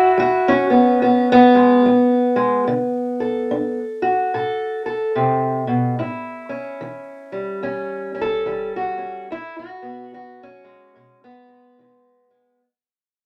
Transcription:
0, 0, Header, 1, 2, 480
1, 0, Start_track
1, 0, Tempo, 827586
1, 1550, Time_signature, 4, 2, 24, 8
1, 7688, End_track
2, 0, Start_track
2, 0, Title_t, "Steel-string acoustic guitar"
2, 0, Program_c, 0, 25
2, 0, Note_on_c, 0, 40, 70
2, 0, Note_on_c, 0, 64, 89
2, 0, Note_on_c, 0, 66, 86
2, 70, Note_off_c, 0, 40, 0
2, 103, Note_on_c, 0, 56, 61
2, 107, Note_off_c, 0, 66, 0
2, 114, Note_on_c, 0, 66, 79
2, 275, Note_off_c, 0, 64, 0
2, 280, Note_on_c, 0, 61, 79
2, 404, Note_off_c, 0, 66, 0
2, 406, Note_on_c, 0, 59, 50
2, 550, Note_off_c, 0, 56, 0
2, 587, Note_off_c, 0, 59, 0
2, 591, Note_on_c, 0, 40, 69
2, 594, Note_on_c, 0, 59, 48
2, 753, Note_off_c, 0, 59, 0
2, 766, Note_on_c, 0, 59, 104
2, 898, Note_on_c, 0, 56, 48
2, 1034, Note_off_c, 0, 40, 0
2, 1070, Note_off_c, 0, 56, 0
2, 1077, Note_on_c, 0, 56, 58
2, 1234, Note_off_c, 0, 61, 0
2, 1362, Note_off_c, 0, 56, 0
2, 1369, Note_on_c, 0, 56, 47
2, 1529, Note_off_c, 0, 56, 0
2, 1552, Note_on_c, 0, 50, 69
2, 1857, Note_on_c, 0, 69, 46
2, 1993, Note_off_c, 0, 50, 0
2, 2036, Note_on_c, 0, 62, 58
2, 2195, Note_off_c, 0, 59, 0
2, 2333, Note_on_c, 0, 66, 47
2, 2475, Note_off_c, 0, 62, 0
2, 2517, Note_off_c, 0, 69, 0
2, 2517, Note_on_c, 0, 45, 61
2, 2520, Note_on_c, 0, 69, 50
2, 2808, Note_off_c, 0, 69, 0
2, 2818, Note_on_c, 0, 69, 47
2, 2956, Note_off_c, 0, 45, 0
2, 2989, Note_on_c, 0, 48, 63
2, 3284, Note_off_c, 0, 48, 0
2, 3290, Note_on_c, 0, 47, 62
2, 3449, Note_off_c, 0, 66, 0
2, 3452, Note_off_c, 0, 69, 0
2, 3470, Note_off_c, 0, 47, 0
2, 3473, Note_on_c, 0, 45, 67
2, 3477, Note_on_c, 0, 64, 45
2, 3766, Note_on_c, 0, 61, 46
2, 3913, Note_off_c, 0, 45, 0
2, 3949, Note_on_c, 0, 52, 60
2, 4247, Note_on_c, 0, 55, 47
2, 4391, Note_off_c, 0, 52, 0
2, 4420, Note_off_c, 0, 61, 0
2, 4423, Note_on_c, 0, 40, 63
2, 4427, Note_on_c, 0, 61, 49
2, 4718, Note_off_c, 0, 61, 0
2, 4725, Note_on_c, 0, 61, 44
2, 4762, Note_off_c, 0, 64, 0
2, 4764, Note_on_c, 0, 69, 79
2, 4868, Note_off_c, 0, 40, 0
2, 4904, Note_off_c, 0, 55, 0
2, 4905, Note_on_c, 0, 52, 62
2, 4911, Note_on_c, 0, 55, 47
2, 5076, Note_off_c, 0, 69, 0
2, 5082, Note_on_c, 0, 66, 77
2, 5199, Note_off_c, 0, 61, 0
2, 5206, Note_on_c, 0, 61, 42
2, 5349, Note_off_c, 0, 52, 0
2, 5367, Note_off_c, 0, 61, 0
2, 5389, Note_off_c, 0, 55, 0
2, 5395, Note_off_c, 0, 66, 0
2, 5397, Note_on_c, 0, 40, 76
2, 5404, Note_on_c, 0, 64, 91
2, 5556, Note_off_c, 0, 64, 0
2, 5563, Note_on_c, 0, 66, 93
2, 5698, Note_on_c, 0, 59, 46
2, 5835, Note_off_c, 0, 40, 0
2, 5875, Note_off_c, 0, 66, 0
2, 5879, Note_on_c, 0, 52, 55
2, 5883, Note_on_c, 0, 66, 77
2, 6035, Note_off_c, 0, 59, 0
2, 6051, Note_on_c, 0, 61, 86
2, 6173, Note_on_c, 0, 56, 46
2, 6317, Note_off_c, 0, 52, 0
2, 6352, Note_off_c, 0, 56, 0
2, 6354, Note_on_c, 0, 47, 63
2, 6358, Note_on_c, 0, 56, 47
2, 6516, Note_off_c, 0, 66, 0
2, 6517, Note_off_c, 0, 61, 0
2, 6519, Note_on_c, 0, 59, 92
2, 6650, Note_off_c, 0, 56, 0
2, 6661, Note_on_c, 0, 56, 46
2, 6795, Note_off_c, 0, 47, 0
2, 6837, Note_off_c, 0, 56, 0
2, 6838, Note_on_c, 0, 52, 59
2, 6847, Note_on_c, 0, 56, 46
2, 7130, Note_off_c, 0, 56, 0
2, 7137, Note_on_c, 0, 56, 47
2, 7278, Note_off_c, 0, 52, 0
2, 7294, Note_off_c, 0, 56, 0
2, 7315, Note_off_c, 0, 59, 0
2, 7688, End_track
0, 0, End_of_file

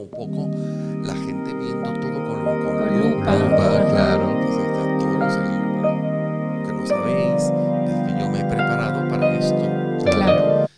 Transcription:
0, 0, Header, 1, 4, 480
1, 0, Start_track
1, 0, Key_signature, -3, "minor"
1, 0, Tempo, 422535
1, 150, Time_signature, 4, 2, 24, 8
1, 12127, End_track
2, 0, Start_track
2, 0, Title_t, "Harp"
2, 0, Program_c, 0, 46
2, 146, Note_on_c, 0, 75, 84
2, 2071, Note_on_c, 0, 77, 94
2, 2173, Note_off_c, 0, 75, 0
2, 2787, Note_on_c, 0, 75, 78
2, 3752, Note_on_c, 0, 74, 80
2, 3820, Note_off_c, 0, 75, 0
2, 3962, Note_off_c, 0, 77, 0
2, 3988, Note_on_c, 0, 75, 106
2, 4056, Note_off_c, 0, 74, 0
2, 5914, Note_on_c, 0, 77, 101
2, 6014, Note_off_c, 0, 75, 0
2, 6627, Note_on_c, 0, 75, 75
2, 7805, Note_off_c, 0, 77, 0
2, 7835, Note_on_c, 0, 74, 92
2, 7903, Note_off_c, 0, 75, 0
2, 9756, Note_on_c, 0, 77, 96
2, 9933, Note_off_c, 0, 74, 0
2, 10469, Note_on_c, 0, 75, 84
2, 11432, Note_on_c, 0, 74, 91
2, 11500, Note_off_c, 0, 75, 0
2, 11647, Note_off_c, 0, 77, 0
2, 11668, Note_on_c, 0, 75, 96
2, 11736, Note_off_c, 0, 74, 0
2, 12127, Note_off_c, 0, 75, 0
2, 12127, End_track
3, 0, Start_track
3, 0, Title_t, "Synth texture"
3, 0, Program_c, 1, 99
3, 149, Note_on_c, 1, 70, 70
3, 149, Note_on_c, 1, 75, 85
3, 150, Note_on_c, 1, 60, 77
3, 7784, Note_off_c, 1, 60, 0
3, 7784, Note_off_c, 1, 70, 0
3, 7784, Note_off_c, 1, 75, 0
3, 7831, Note_on_c, 1, 59, 76
3, 7831, Note_on_c, 1, 67, 69
3, 7831, Note_on_c, 1, 77, 83
3, 11632, Note_off_c, 1, 59, 0
3, 11632, Note_off_c, 1, 67, 0
3, 11632, Note_off_c, 1, 77, 0
3, 11669, Note_on_c, 1, 86, 84
3, 11670, Note_on_c, 1, 58, 74
3, 11670, Note_on_c, 1, 68, 73
3, 12127, Note_off_c, 1, 58, 0
3, 12127, Note_off_c, 1, 68, 0
3, 12127, Note_off_c, 1, 86, 0
3, 12127, End_track
4, 0, Start_track
4, 0, Title_t, "Analog synth pad"
4, 0, Program_c, 2, 89
4, 149, Note_on_c, 2, 51, 71
4, 149, Note_on_c, 2, 55, 67
4, 149, Note_on_c, 2, 58, 67
4, 149, Note_on_c, 2, 60, 68
4, 149, Note_on_c, 2, 67, 82
4, 7784, Note_off_c, 2, 51, 0
4, 7784, Note_off_c, 2, 58, 0
4, 7784, Note_off_c, 2, 60, 0
4, 7784, Note_off_c, 2, 67, 0
4, 7830, Note_on_c, 2, 50, 75
4, 7830, Note_on_c, 2, 53, 67
4, 7830, Note_on_c, 2, 59, 69
4, 7830, Note_on_c, 2, 65, 82
4, 11624, Note_off_c, 2, 55, 0
4, 11631, Note_off_c, 2, 59, 0
4, 11631, Note_off_c, 2, 65, 0
4, 11669, Note_on_c, 2, 56, 69
4, 11669, Note_on_c, 2, 58, 71
4, 11669, Note_on_c, 2, 65, 80
4, 12127, Note_off_c, 2, 50, 0
4, 12127, Note_off_c, 2, 53, 0
4, 12127, Note_off_c, 2, 56, 0
4, 12127, Note_off_c, 2, 58, 0
4, 12127, Note_off_c, 2, 65, 0
4, 12127, End_track
0, 0, End_of_file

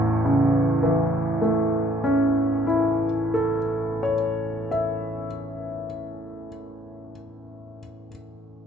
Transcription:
0, 0, Header, 1, 2, 480
1, 0, Start_track
1, 0, Key_signature, 3, "major"
1, 0, Tempo, 2006689
1, 2072, End_track
2, 0, Start_track
2, 0, Title_t, "Grand piano"
2, 0, Program_c, 0, 0
2, 0, Control_c, 0, 64, 127
2, 0, Note_on_c, 0, 33, 47
2, 0, Note_on_c, 0, 40, 42
2, 0, Note_on_c, 0, 45, 38
2, 59, Note_on_c, 0, 49, 36
2, 198, Note_on_c, 0, 52, 39
2, 338, Note_on_c, 0, 57, 40
2, 487, Note_on_c, 0, 61, 35
2, 638, Note_on_c, 0, 64, 36
2, 726, Note_off_c, 0, 33, 0
2, 799, Note_on_c, 0, 69, 34
2, 857, Note_off_c, 0, 40, 0
2, 964, Note_on_c, 0, 73, 34
2, 986, Note_off_c, 0, 45, 0
2, 1121, Note_off_c, 0, 49, 0
2, 1128, Note_on_c, 0, 76, 32
2, 1260, Note_off_c, 0, 52, 0
2, 1400, Note_off_c, 0, 57, 0
2, 1549, Note_off_c, 0, 61, 0
2, 1700, Note_off_c, 0, 64, 0
2, 1861, Note_off_c, 0, 69, 0
2, 1932, Note_off_c, 0, 76, 0
2, 1935, Note_off_c, 0, 73, 0
2, 2072, End_track
0, 0, End_of_file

